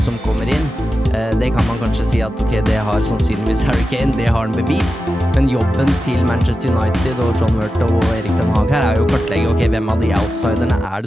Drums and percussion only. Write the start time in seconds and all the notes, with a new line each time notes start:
0.25 closed hi-hat
0.38 closed hi-hat
0.52 kick, snare, closed hi-hat
0.79 closed hi-hat
0.92 closed hi-hat
1.05 kick, closed hi-hat
1.32 closed hi-hat
1.45 closed hi-hat
1.59 kick, snare, closed hi-hat
1.86 closed hi-hat
1.99 closed hi-hat
2.12 kick, closed hi-hat
2.39 closed hi-hat
2.53 closed hi-hat
2.66 kick, snare, closed hi-hat
2.93 closed hi-hat
3.06 closed hi-hat
3.20 kick, closed hi-hat
3.33 snare
3.46 closed hi-hat
3.60 closed hi-hat
3.73 kick, snare, closed hi-hat
4.00 closed hi-hat
4.13 closed hi-hat
4.27 kick, closed hi-hat
4.53 closed hi-hat
4.67 closed hi-hat
4.80 kick, snare, closed hi-hat
5.07 closed hi-hat
5.20 closed hi-hat
5.34 kick, closed hi-hat
5.61 closed hi-hat
5.74 closed hi-hat
5.87 kick, snare, closed hi-hat
6.14 closed hi-hat
6.28 closed hi-hat
6.41 kick, closed hi-hat
6.68 closed hi-hat
6.81 closed hi-hat
6.95 kick, snare, closed hi-hat
7.21 snare, closed hi-hat
7.35 closed hi-hat
7.48 kick, closed hi-hat
7.62 snare
7.75 closed hi-hat
7.88 closed hi-hat
8.02 kick, snare, closed hi-hat
8.28 closed hi-hat
8.42 closed hi-hat
8.55 kick, closed hi-hat
8.82 closed hi-hat
8.95 closed hi-hat
9.09 kick, snare, closed hi-hat
9.36 closed hi-hat
9.49 closed hi-hat
9.62 kick, closed hi-hat
9.89 closed hi-hat
10.03 closed hi-hat
10.16 kick, snare, closed hi-hat
10.43 closed hi-hat
10.56 closed hi-hat
10.70 kick, closed hi-hat